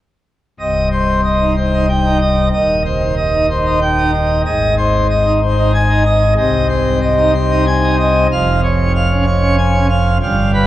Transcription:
0.60 C1 C2 D#5
0.92 C5
1.24 D#5
1.41 D#4
1.57 C5
1.74 D#4
1.89 G5
2.05 D#4
2.21 D#5
2.53 D#1 D#2 D#5
2.85 C5
3.17 D#5
3.34 D#4
3.51 C5
3.66 D#4
3.82 G5
3.97 D#4
4.13 D#5
4.45 G#1 G#2 D#5
4.78 C5
5.10 D#5
5.26 D#4
5.42 C5
5.58 D#4
5.74 G#5
5.90 D#4
6.06 D#5
6.38 C2 C3 D#5
6.70 C5
7.02 D#5
7.18 D#4
7.35 C5
7.51 D#4
7.67 G#5
7.84 D#4
7.99 D#5
8.32 F1 F2 F5
8.63 C#5
8.95 F5
9.11 C#4
9.27 C#5
9.42 C#4
9.58 G#5
9.73 C#4
9.89 F5
10.22 G1 G2 F5
10.54 B4

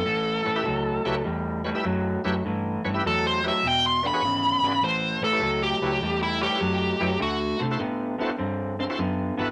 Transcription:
Already playing: A4
0.05 A1 A2 E3
0.45 A1 A2 E3 B4 C#5
0.56 E4 G4 B4 E5
0.65 C#2 A2 F#3
1.05 C#2 A2 F#3 E4 G4 B4 C#5
1.24 E2 A2 G3
1.64 A2 G3 B4 C#5
1.75 E4 G4 B4 E5
1.84 F#2 A2 F#3
2.24 F#2 A2 F#3 E4 G4 B4 C#5
2.45 G2 A2 E3
2.85 G2 A2 E3 B4 C#5
2.94 E4 G4 B4 E5
3.05 E2 A2 F#3 A4
3.27 C5
3.44 A2 F#3 E4 G4 B4 C#5
3.48 E5
3.63 E1 E2 B2
3.67 G5
3.86 C6
4.03 E2 D3 B4 D5
4.07 B5
4.14 F#4 G#4 B4 C#5
4.22 G#1 E2 C#3
4.62 G#1 E2 C#3 F#4 G#4 B4 D5
4.81 A1 A2 E3 C5
5.21 A1 A2 E3 A4 B4 C#5
5.32 E4 G4 B4 C#5
5.41 C#2 A2 F#3
5.63 G4
5.82 C#2 A2 F#3 E4 G4 B4 C#5
6.01 E2 A2 G3
6.23 E4
6.41 A2 G3 G4 B4 C#5
6.51 E4 G4 B4 C#5
6.60 F#2 A2 F#3
7.00 F#2 A2 F#3 E4 G4 B4 C#5
7.19 D2 D3 A3 F#4
7.59 C3 D3 A3 A4 C5
7.71 E4 F#4 A4 C5
7.79 A2 D3 B3
8.18 D3 B3 E4 F#4 A4 C5
8.38 G2 D3 C4
8.79 D3 C4 A4 C5
8.90 E4 F#4 A4 C5
8.99 F#2 D3 B3
9.37 G#1 D3 B3 E4 F#4 A4 B4

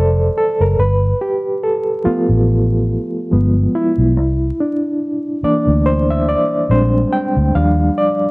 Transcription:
Already playing: F1 E3 G3 A3 A4 C5 D5 E5
0.38 A4
0.60 F#1 A#4
0.79 G1 B4
1.21 G4
1.63 A4
2.04 F3 A3 B3 F4, muted fingered electric bass stroke
2.29 A1
3.31 G1 F3 G#3 B3
3.75 E4
3.98 B1
4.17 C2
4.60 D4
5.43 E3 A#3 D4 D5, muted fingered electric bass stroke
5.67 D2
5.86 C5
6.11 E5
6.29 D5
6.70 A#1 G3 G#3 C4 D4 C5
7.13 G5
7.36 D2
7.55 D#2 F3 G3 D4 F5
7.98 D5

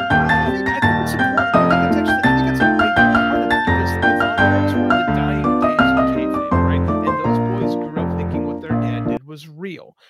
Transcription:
Already playing: F5 F6
0.10 D#1 D#2 G5 G6
0.29 A5 A6
0.46 G3 C4 G4
0.66 A#5 A#6
0.82 D#1 D#2 A5 A6
1.19 G3 C4 G4 G5 G6
1.37 F5 F6
1.54 F1 F2 D#5 D#6
1.71 F5 F6
1.89 A3 D#4 F4
2.08 G5 G6
2.23 C2 C3 A5 A6
2.60 A3 D#4 F4 G5 G6
2.79 F5 F6
2.96 A#1 A#2 G5 G6
3.15 F5 F6
3.33 A#3 D4 F4
3.50 A5 A6
3.67 F1 F2 A#5 A#6
4.02 A#3 D4 F4 G5 G6
4.20 F5 F6
4.38 G1 G2 G5 G6
4.74 B3 D4 F4
4.90 F5 F6
5.07 D2 D3
5.44 B3 D4 F4 D5 D6
5.62 D#5 D#6
5.79 C2 C3 F5 F6
5.97 D#5 D#6
6.15 G3 C4 D#4
6.34 D5 D6
6.51 F1 F2 C5 C6
6.88 F3 A3 D#4 D5 D6
7.07 C5 C6
7.24 A#1 A#2 A#4 A#5
7.61 F3 A#3 D4
7.96 F1 F2
8.33 F3 A#3 D4
8.69 A#1 A#2
9.05 F3 A#3 D4

